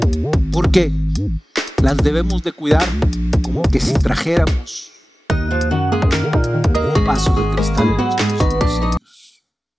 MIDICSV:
0, 0, Header, 1, 6, 480
1, 0, Start_track
1, 0, Key_signature, -6, "minor"
1, 0, Tempo, 413793
1, 386, Time_signature, 4, 2, 24, 8
1, 10409, End_track
2, 0, Start_track
2, 0, Title_t, "Synth bell"
2, 0, Program_c, 0, 98
2, 6147, Note_on_c, 0, 90, 110
2, 7060, Note_off_c, 0, 90, 0
2, 7102, Note_on_c, 0, 89, 85
2, 7781, Note_off_c, 0, 89, 0
2, 7825, Note_on_c, 0, 87, 90
2, 8053, Note_off_c, 0, 87, 0
2, 8066, Note_on_c, 0, 85, 99
2, 8979, Note_off_c, 0, 85, 0
2, 9026, Note_on_c, 0, 83, 88
2, 9703, Note_off_c, 0, 83, 0
2, 9746, Note_on_c, 0, 85, 92
2, 9974, Note_off_c, 0, 85, 0
2, 9985, Note_on_c, 0, 86, 114
2, 10409, Note_off_c, 0, 86, 0
2, 10409, End_track
3, 0, Start_track
3, 0, Title_t, "Nylon-string guitar"
3, 0, Program_c, 1, 24
3, 6146, Note_on_c, 1, 63, 113
3, 6155, Note_on_c, 1, 75, 88
3, 6356, Note_off_c, 1, 63, 0
3, 6361, Note_off_c, 1, 75, 0
3, 6386, Note_on_c, 1, 65, 77
3, 6395, Note_on_c, 1, 53, 63
3, 6596, Note_off_c, 1, 65, 0
3, 6601, Note_off_c, 1, 53, 0
3, 6622, Note_on_c, 1, 66, 84
3, 6632, Note_on_c, 1, 54, 64
3, 6834, Note_off_c, 1, 66, 0
3, 6839, Note_off_c, 1, 54, 0
3, 6867, Note_on_c, 1, 68, 89
3, 6876, Note_on_c, 1, 56, 70
3, 7076, Note_off_c, 1, 68, 0
3, 7081, Note_off_c, 1, 56, 0
3, 7105, Note_on_c, 1, 70, 91
3, 7115, Note_on_c, 1, 58, 69
3, 7782, Note_off_c, 1, 70, 0
3, 7787, Note_off_c, 1, 58, 0
3, 7825, Note_on_c, 1, 70, 84
3, 7834, Note_on_c, 1, 58, 71
3, 8035, Note_off_c, 1, 70, 0
3, 8040, Note_off_c, 1, 58, 0
3, 8069, Note_on_c, 1, 68, 114
3, 8078, Note_on_c, 1, 56, 93
3, 8278, Note_off_c, 1, 68, 0
3, 8283, Note_off_c, 1, 56, 0
3, 8307, Note_on_c, 1, 66, 86
3, 8316, Note_on_c, 1, 54, 60
3, 8517, Note_off_c, 1, 66, 0
3, 8522, Note_off_c, 1, 54, 0
3, 8542, Note_on_c, 1, 68, 80
3, 8551, Note_on_c, 1, 56, 62
3, 8754, Note_off_c, 1, 68, 0
3, 8759, Note_off_c, 1, 56, 0
3, 8786, Note_on_c, 1, 70, 87
3, 8795, Note_on_c, 1, 58, 69
3, 8996, Note_off_c, 1, 70, 0
3, 9001, Note_off_c, 1, 58, 0
3, 9026, Note_on_c, 1, 68, 87
3, 9036, Note_on_c, 1, 56, 67
3, 9236, Note_off_c, 1, 68, 0
3, 9241, Note_off_c, 1, 56, 0
3, 9263, Note_on_c, 1, 66, 91
3, 9272, Note_on_c, 1, 54, 68
3, 9474, Note_off_c, 1, 66, 0
3, 9479, Note_off_c, 1, 54, 0
3, 9503, Note_on_c, 1, 68, 84
3, 9512, Note_on_c, 1, 56, 70
3, 9714, Note_off_c, 1, 68, 0
3, 9719, Note_off_c, 1, 56, 0
3, 9750, Note_on_c, 1, 71, 84
3, 9759, Note_on_c, 1, 59, 62
3, 9958, Note_off_c, 1, 71, 0
3, 9963, Note_off_c, 1, 59, 0
3, 9984, Note_on_c, 1, 62, 99
3, 9994, Note_on_c, 1, 74, 85
3, 10195, Note_off_c, 1, 62, 0
3, 10200, Note_off_c, 1, 74, 0
3, 10227, Note_on_c, 1, 63, 81
3, 10237, Note_on_c, 1, 75, 67
3, 10409, Note_off_c, 1, 63, 0
3, 10409, Note_off_c, 1, 75, 0
3, 10409, End_track
4, 0, Start_track
4, 0, Title_t, "Synth pluck"
4, 0, Program_c, 2, 84
4, 6144, Note_on_c, 2, 51, 94
4, 6611, Note_off_c, 2, 51, 0
4, 6625, Note_on_c, 2, 51, 91
4, 6863, Note_on_c, 2, 58, 98
4, 7088, Note_off_c, 2, 51, 0
4, 7102, Note_on_c, 2, 51, 93
4, 7350, Note_on_c, 2, 63, 85
4, 7567, Note_off_c, 2, 51, 0
4, 7581, Note_on_c, 2, 51, 78
4, 7829, Note_on_c, 2, 75, 85
4, 8063, Note_off_c, 2, 51, 0
4, 8065, Note_off_c, 2, 58, 0
4, 8066, Note_on_c, 2, 44, 100
4, 8068, Note_off_c, 2, 63, 0
4, 8068, Note_off_c, 2, 75, 0
4, 8531, Note_off_c, 2, 44, 0
4, 8545, Note_on_c, 2, 44, 88
4, 8789, Note_on_c, 2, 56, 89
4, 9014, Note_off_c, 2, 44, 0
4, 9028, Note_on_c, 2, 44, 93
4, 9262, Note_on_c, 2, 59, 91
4, 9495, Note_off_c, 2, 44, 0
4, 9509, Note_on_c, 2, 44, 89
4, 9746, Note_on_c, 2, 63, 94
4, 9982, Note_on_c, 2, 46, 93
4, 9984, Note_off_c, 2, 59, 0
4, 9986, Note_off_c, 2, 63, 0
4, 9987, Note_off_c, 2, 44, 0
4, 9987, Note_off_c, 2, 56, 0
4, 10409, Note_off_c, 2, 46, 0
4, 10409, End_track
5, 0, Start_track
5, 0, Title_t, "808-style bass"
5, 0, Program_c, 3, 38
5, 25, Note_on_c, 3, 39, 110
5, 265, Note_on_c, 3, 51, 94
5, 282, Note_off_c, 3, 39, 0
5, 379, Note_off_c, 3, 51, 0
5, 386, Note_on_c, 3, 32, 112
5, 731, Note_off_c, 3, 32, 0
5, 746, Note_on_c, 3, 32, 107
5, 1345, Note_on_c, 3, 44, 99
5, 1363, Note_off_c, 3, 32, 0
5, 1465, Note_on_c, 3, 32, 98
5, 1483, Note_off_c, 3, 44, 0
5, 1579, Note_off_c, 3, 32, 0
5, 2066, Note_on_c, 3, 32, 106
5, 2296, Note_off_c, 3, 32, 0
5, 2306, Note_on_c, 3, 34, 111
5, 2766, Note_off_c, 3, 34, 0
5, 3146, Note_on_c, 3, 34, 105
5, 3385, Note_on_c, 3, 38, 98
5, 3403, Note_off_c, 3, 34, 0
5, 3499, Note_off_c, 3, 38, 0
5, 3506, Note_on_c, 3, 34, 110
5, 3851, Note_off_c, 3, 34, 0
5, 3865, Note_on_c, 3, 34, 107
5, 4105, Note_on_c, 3, 53, 96
5, 4122, Note_off_c, 3, 34, 0
5, 4219, Note_off_c, 3, 53, 0
5, 4226, Note_on_c, 3, 30, 106
5, 4465, Note_on_c, 3, 49, 103
5, 4482, Note_off_c, 3, 30, 0
5, 4579, Note_off_c, 3, 49, 0
5, 4586, Note_on_c, 3, 30, 100
5, 4816, Note_off_c, 3, 30, 0
5, 5066, Note_on_c, 3, 30, 100
5, 5181, Note_off_c, 3, 30, 0
5, 6145, Note_on_c, 3, 39, 106
5, 6626, Note_on_c, 3, 42, 101
5, 6643, Note_off_c, 3, 39, 0
5, 6968, Note_off_c, 3, 42, 0
5, 6986, Note_on_c, 3, 42, 106
5, 7225, Note_on_c, 3, 51, 96
5, 7243, Note_off_c, 3, 42, 0
5, 7339, Note_off_c, 3, 51, 0
5, 7345, Note_on_c, 3, 46, 107
5, 7691, Note_off_c, 3, 46, 0
5, 7706, Note_on_c, 3, 39, 110
5, 7945, Note_on_c, 3, 51, 100
5, 7963, Note_off_c, 3, 39, 0
5, 8059, Note_off_c, 3, 51, 0
5, 8066, Note_on_c, 3, 32, 110
5, 8411, Note_off_c, 3, 32, 0
5, 8426, Note_on_c, 3, 32, 102
5, 9025, Note_on_c, 3, 44, 98
5, 9043, Note_off_c, 3, 32, 0
5, 9145, Note_on_c, 3, 32, 97
5, 9162, Note_off_c, 3, 44, 0
5, 9259, Note_off_c, 3, 32, 0
5, 9746, Note_on_c, 3, 32, 106
5, 9976, Note_off_c, 3, 32, 0
5, 9986, Note_on_c, 3, 34, 110
5, 10409, Note_off_c, 3, 34, 0
5, 10409, End_track
6, 0, Start_track
6, 0, Title_t, "Drums"
6, 23, Note_on_c, 9, 42, 78
6, 26, Note_on_c, 9, 36, 92
6, 139, Note_off_c, 9, 42, 0
6, 142, Note_off_c, 9, 36, 0
6, 151, Note_on_c, 9, 42, 92
6, 267, Note_off_c, 9, 42, 0
6, 386, Note_on_c, 9, 36, 114
6, 386, Note_on_c, 9, 42, 85
6, 502, Note_off_c, 9, 36, 0
6, 502, Note_off_c, 9, 42, 0
6, 621, Note_on_c, 9, 42, 61
6, 737, Note_off_c, 9, 42, 0
6, 746, Note_on_c, 9, 36, 102
6, 862, Note_off_c, 9, 36, 0
6, 1339, Note_on_c, 9, 42, 77
6, 1455, Note_off_c, 9, 42, 0
6, 1822, Note_on_c, 9, 39, 94
6, 1826, Note_on_c, 9, 38, 115
6, 1938, Note_off_c, 9, 39, 0
6, 1942, Note_off_c, 9, 38, 0
6, 1943, Note_on_c, 9, 42, 82
6, 2059, Note_off_c, 9, 42, 0
6, 2066, Note_on_c, 9, 36, 95
6, 2071, Note_on_c, 9, 42, 90
6, 2182, Note_off_c, 9, 36, 0
6, 2186, Note_off_c, 9, 42, 0
6, 2186, Note_on_c, 9, 42, 75
6, 2302, Note_off_c, 9, 42, 0
6, 2306, Note_on_c, 9, 36, 117
6, 2306, Note_on_c, 9, 42, 83
6, 2422, Note_off_c, 9, 36, 0
6, 2422, Note_off_c, 9, 42, 0
6, 2670, Note_on_c, 9, 42, 81
6, 2786, Note_off_c, 9, 42, 0
6, 3146, Note_on_c, 9, 36, 85
6, 3259, Note_on_c, 9, 42, 77
6, 3262, Note_off_c, 9, 36, 0
6, 3263, Note_on_c, 9, 39, 98
6, 3266, Note_on_c, 9, 38, 122
6, 3375, Note_off_c, 9, 42, 0
6, 3379, Note_off_c, 9, 39, 0
6, 3382, Note_off_c, 9, 38, 0
6, 3506, Note_on_c, 9, 36, 82
6, 3622, Note_off_c, 9, 36, 0
6, 3630, Note_on_c, 9, 42, 91
6, 3746, Note_off_c, 9, 42, 0
6, 3863, Note_on_c, 9, 42, 82
6, 3866, Note_on_c, 9, 36, 90
6, 3979, Note_off_c, 9, 42, 0
6, 3982, Note_off_c, 9, 36, 0
6, 3991, Note_on_c, 9, 42, 89
6, 4107, Note_off_c, 9, 42, 0
6, 4226, Note_on_c, 9, 36, 117
6, 4226, Note_on_c, 9, 42, 84
6, 4342, Note_off_c, 9, 36, 0
6, 4342, Note_off_c, 9, 42, 0
6, 4466, Note_on_c, 9, 42, 53
6, 4526, Note_off_c, 9, 42, 0
6, 4526, Note_on_c, 9, 42, 52
6, 4586, Note_off_c, 9, 42, 0
6, 4586, Note_on_c, 9, 36, 99
6, 4586, Note_on_c, 9, 42, 52
6, 4646, Note_off_c, 9, 42, 0
6, 4646, Note_on_c, 9, 42, 53
6, 4702, Note_off_c, 9, 36, 0
6, 4762, Note_off_c, 9, 42, 0
6, 5066, Note_on_c, 9, 36, 88
6, 5182, Note_off_c, 9, 36, 0
6, 5186, Note_on_c, 9, 36, 112
6, 5186, Note_on_c, 9, 38, 93
6, 5302, Note_off_c, 9, 36, 0
6, 5302, Note_off_c, 9, 38, 0
6, 6146, Note_on_c, 9, 36, 119
6, 6146, Note_on_c, 9, 42, 87
6, 6262, Note_off_c, 9, 36, 0
6, 6262, Note_off_c, 9, 42, 0
6, 6510, Note_on_c, 9, 42, 80
6, 6626, Note_off_c, 9, 42, 0
6, 6986, Note_on_c, 9, 36, 89
6, 7099, Note_on_c, 9, 42, 76
6, 7102, Note_off_c, 9, 36, 0
6, 7102, Note_on_c, 9, 39, 97
6, 7105, Note_on_c, 9, 38, 122
6, 7215, Note_off_c, 9, 42, 0
6, 7218, Note_off_c, 9, 39, 0
6, 7221, Note_off_c, 9, 38, 0
6, 7345, Note_on_c, 9, 36, 86
6, 7461, Note_off_c, 9, 36, 0
6, 7469, Note_on_c, 9, 42, 92
6, 7585, Note_off_c, 9, 42, 0
6, 7703, Note_on_c, 9, 42, 85
6, 7706, Note_on_c, 9, 36, 94
6, 7819, Note_off_c, 9, 42, 0
6, 7822, Note_off_c, 9, 36, 0
6, 7830, Note_on_c, 9, 42, 92
6, 7946, Note_off_c, 9, 42, 0
6, 8066, Note_on_c, 9, 36, 123
6, 8066, Note_on_c, 9, 42, 87
6, 8182, Note_off_c, 9, 36, 0
6, 8182, Note_off_c, 9, 42, 0
6, 8185, Note_on_c, 9, 37, 78
6, 8300, Note_on_c, 9, 42, 63
6, 8301, Note_off_c, 9, 37, 0
6, 8416, Note_off_c, 9, 42, 0
6, 8426, Note_on_c, 9, 36, 106
6, 8542, Note_off_c, 9, 36, 0
6, 8786, Note_on_c, 9, 37, 93
6, 8902, Note_off_c, 9, 37, 0
6, 9019, Note_on_c, 9, 42, 77
6, 9135, Note_off_c, 9, 42, 0
6, 9502, Note_on_c, 9, 39, 96
6, 9505, Note_on_c, 9, 38, 121
6, 9618, Note_off_c, 9, 39, 0
6, 9621, Note_off_c, 9, 38, 0
6, 9623, Note_on_c, 9, 42, 83
6, 9739, Note_off_c, 9, 42, 0
6, 9746, Note_on_c, 9, 36, 103
6, 9750, Note_on_c, 9, 42, 95
6, 9862, Note_off_c, 9, 36, 0
6, 9866, Note_off_c, 9, 42, 0
6, 9866, Note_on_c, 9, 42, 78
6, 9982, Note_off_c, 9, 42, 0
6, 9986, Note_on_c, 9, 36, 117
6, 9986, Note_on_c, 9, 42, 89
6, 10102, Note_off_c, 9, 36, 0
6, 10102, Note_off_c, 9, 42, 0
6, 10351, Note_on_c, 9, 42, 82
6, 10409, Note_off_c, 9, 42, 0
6, 10409, End_track
0, 0, End_of_file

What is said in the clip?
porque las debemos de cuidar como que si trajéramos un vaso de cristal en nuestros bolsillos.